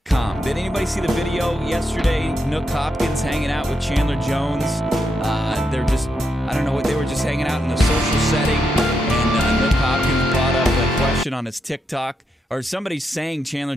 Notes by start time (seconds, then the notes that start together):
0.10 D1 D2 A2 D3 A3 F4, kick, closed hi-hat
0.43 D1 D3 A3 F4, closed hi-hat
0.74 D1 A2 D3 A3 F4, closed hi-hat
1.07 D1 D3 A3 F4, snare, closed hi-hat
1.40 D1 A2 D3 A3 F4, closed hi-hat
1.71 D1 D3 A3 F4, closed hi-hat
2.03 F1 F2 C3 F3 A3 C4 F4, kick, closed hi-hat
2.35 F1 A3 C4 F4, closed hi-hat
2.40 F3
2.68 F1 F3 A3 C4, closed hi-hat
2.72 F4
3.00 F1 F3 A3 C4 F4, snare, closed hi-hat
3.32 F1 F3 A3 C4 F4, closed hi-hat
3.64 F1 A3 C4 F4, closed hi-hat
3.68 F3
3.96 A1 A2 E3 A3 C4 E4 A4, kick, closed hi-hat
4.27 A1 C4 E4 A4, closed hi-hat
4.32 A3
4.59 A1 A3 C4 E4, closed hi-hat
4.63 A4
4.91 A1 A3 C4 E4 A4, snare, closed hi-hat
5.24 A1 A3 C4 E4, closed hi-hat
5.28 A4
5.55 D2 A3 C4 E4 A4, closed hi-hat
5.88 C2 C3 G3 C4 E4 G4 C5, kick, closed hi-hat
6.19 C2 E4 G4 C5, closed hi-hat
6.24 C4
6.52 C2 C4 E4 G4 C5, closed hi-hat
6.84 C2 C4 E4 G4 C5, snare, closed hi-hat
7.16 C2 C4 E4 G4 C5, closed hi-hat
7.48 E2 E4 G4 C5, closed hi-hat
7.53 C4
7.79 D1 D2 A2 D3 A3 F4 A4 D5 F5 D6, kick, crash
8.11 D1 D3 A3 F4, ride
8.44 D1 A2 D3 A3 F4, ride
8.76 D1 D2 A2 D3 A3 F4 F5, snare, ride
9.07 D1 A2 D3 A3 F4 D5, ride
9.39 D1 D3 A3 F4 F5, ride
9.70 F1 F2 C3 F3 A3 C4 F4 C5 C6, kick, ride
10.00 F1 A3 C4 F4 F5, ride
10.04 F3
10.33 F1 F3 A3 A5, ride
10.37 C4 F4
10.66 F1 F2 C3 F3 A3 C4 F4 A5, kick, snare, ride
10.97 F1 F3 A3 C4 F4, ride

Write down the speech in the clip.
Did anybody see the video yesterday? Nuk Hopkins hanging out with Chandler Jones. Uh, they're just, I don't know what, they were just hanging out in a social setting. And uh, Nuk Hopkins brought up a question on his TikTok or somebody saying Chandler